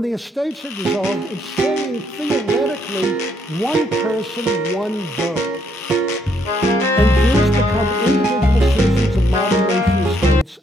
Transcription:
0.51 long guiro
0.85 C4 F4 G#4, short guiro
1.04 C4 F4 G#4, short guiro
1.22 long guiro
1.58 C4 F4 G4, short guiro
1.76 short guiro
1.94 long guiro
2.30 C4 F4 G#4, short guiro
2.48 C4 F4 G#4, short guiro
2.66 long guiro
3.02 C4 F4 A#4, short guiro
3.20 short guiro
3.37 long guiro
3.73 C#4 F4 A#4, short guiro
3.91 C#4 F4 A#4, short guiro
4.10 long guiro
4.46 C#4 F4 A#4, short guiro
4.65 short guiro
4.83 long guiro
5.18 C#4 F4 G#4, short guiro
5.36 C#4 F4 A#4, short guiro
5.55 long guiro
5.90 C#4 F4 A#4, short guiro
6.08 short guiro
6.26 F1, long guiro
6.46 G#3
6.62 A#3 C4 F4 G#4, high conga, short guiro
6.80 C4, short guiro
6.98 C2, high conga, long guiro
7.16 C4 F4 G#4
7.34 G#1 G#3 C4 F4 G#4, high conga, short guiro
7.52 G#3, short guiro
7.70 F1, long guiro
8.06 C4 F4 G#4, high conga, short guiro
8.24 G#5, short guiro
8.42 C2 F5, high conga, long guiro
8.60 C4 F4 G#4 C#5
8.78 G#1 C4 F4 A#4 C5, high conga, short guiro
8.97 A#4, short guiro
9.15 A#1, long guiro
9.34 G#3
9.51 C#4 F4 A#4, high conga, short guiro
9.69 A#3, short guiro
9.87 F2, high conga, long guiro
10.04 C#4 F4 G#4
10.22 C#2 C4 C#4 F4 C5, high conga, short guiro

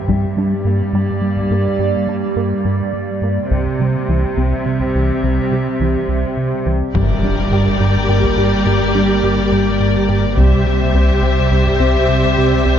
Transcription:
0.07 G2 G3 A#3 G4 D5, taiko
0.37 G3 D4
0.65 G2 A#3
0.93 G2 G3
1.21 G3
1.37 taiko
1.51 G2 A#3
1.79 G2 G3
2.07 G3 D4
2.36 G2 A#3
2.65 G2 G3
2.93 G3
3.21 G2 A#3
3.51 C2 C3 G3 C4 G4 E5, taiko
3.80 C3 G3
4.08 C2 E3
4.37 C2 C3
4.66 C3
4.80 taiko
4.95 C2 E3
5.23 C2 C3
5.51 C3 G3
5.80 C2 E3
6.08 C2 C3
6.37 C3
6.66 C2 E3
6.94 G1 G2 G3 A#3 G4 A#4 D5, taiko, impact
7.23 G3 D4
7.51 G2 G4
7.80 G2 G3
8.09 G2 G4
8.24 taiko
8.37 G2 G4
8.66 G2 G3
8.94 G3 D4
9.23 G2 G4
9.52 G2 G3
9.80 G2 G4
10.09 G2 G4
10.36 C2 C3 G3 C4 G4 C5 E5, taiko
10.66 C3 G3
10.94 C2 C4
11.22 C2 C3
11.51 C2 C4
11.66 taiko
11.79 C2 C4
12.08 C2 C3
12.37 C3 G3
12.66 C2 C4

